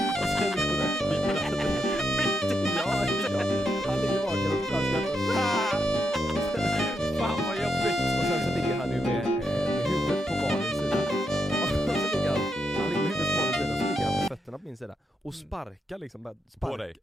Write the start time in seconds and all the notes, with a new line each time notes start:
Already playing: G5
0.14 G1 F5
0.38 G3 B3 D4 G4
0.57 D2 D#5
0.79 G3 B3 D4 G4
0.99 G1 D5
1.23 G3 B3 D4 G4
1.35 D#5
1.41 D2 D5
1.64 G3 B3 D4 G4
1.82 G3 B3 D4 G4
1.99 C2 D#5
2.23 G3 C4 D#4 G4
2.41 G2 D5
2.65 G3 C4 D#4 G4 D#5
2.85 C2 F5
3.08 G3 C4 D#4 G4 D#5
3.26 G2 D5
3.49 G3 C4 D#4 G4
3.65 G3 C4 D#4 G4 C5
3.84 C2 D5
4.08 G3 C4 D#4 G4
4.27 G2 C5
4.50 G3 C4 D#4 G4
4.62 C5
4.69 C2 B4
4.93 G3 C4 D#4 G4
5.05 D5
5.13 G2 C5
5.32 G3 C4 D#4 G4
5.51 G3 C4 D#4 G4
5.71 G#1 D5
5.94 G#3 C4 D#4 G#4
6.14 D#2 C5
6.35 G#3 C4 D#4 G#4 D5
6.56 G#1 F5
6.78 G#3 C4 D#4 G#4 D#5
6.98 D#2 D5
7.14 D5
7.18 G#3 C4 D#4 G#4 C5
7.37 G#3 C4 D#4 G#4 D#5
7.57 F1 F5
7.79 G#3 C4 F4 G#4
7.98 C2
8.22 G#3 C4 F4 G#4
8.40 F1
8.63 G#3 C4 F4 G#4
8.83 C2
9.04 G#3 C4 F4 G#4
9.23 G#3 C4 F4 G#4
9.41 G1 D5
9.65 G3 B3 D4 G4
9.84 D2 C5
10.06 G3 B3 D4 G4 D5
10.26 G1 F5
10.49 G3 B3 D4 G4 D#5
10.54 D5
10.60 D#5
10.69 D2 D5
10.91 G3 B3 D4 G4
11.09 G3 B3 D4 G4 C5
11.27 G1 D5
11.51 G3 B3 D4 G4 D#5
11.69 D2 D5
11.88 F5
11.92 G3 B3 D4 G4 D#5
12.13 G1 D5
12.34 G3 B3 D4 G4 C5
12.51 D2 B4
12.74 G3 B3 D4 G4
12.94 G3 B3 D4 G4
13.11 G1 D#5
13.36 G3 B3 D4 G4
13.53 D2 F5
13.79 G3 B3 D4 G4
13.96 G1 G5
14.20 G3 B3 D4 G4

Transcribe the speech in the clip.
och sen går det Mitt på natten. Mitt i Ja, ja, han ligger vaken och så börjar han skratta Fan vad jobbigt. Och sen så ligger han ju med, eh, med huvudet på Malins sida Och så ligger han, han ligger med huvudet på Malins sida, så ligger han med fötterna på min sida Och sparkar liksom, spark, På dig?